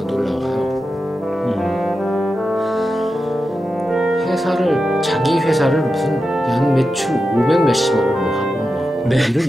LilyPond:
<<
  \new Staff \with { instrumentName = "Flugelhorn" } { \time 4/4 \key bes \major \tempo 4 = 78 r1 | r4 bes'8 f'8 g'8 a'8 bes'8 g'8 | a'8 f'8 g'8 a'8 bes'8 c''8 d''4 | }
  \new Staff \with { instrumentName = "Trombone" } { \clef bass \time 4/4 \key bes \major e8 c8 d8 e8 f8 g8 a4 | d8 f4 r8 ees4 ees4 | f4 c2 d8 bes,8 | }
  \new Staff \with { instrumentName = "Euphonium" } { \clef bass \time 4/4 \key bes \major c4 g,2 a,8 f,8 | bes,8 g,8 f,4 g,8 f,8 g,8 g,8 | f,8 a,8 g,8 f,8 d,8 g,8 f,8 f,8 | }
>>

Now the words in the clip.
놀라워요. 음. 회사를 자기 회사를 무슨 연 매출 500 몇십억을 뭐 하고 뭐 네. 이런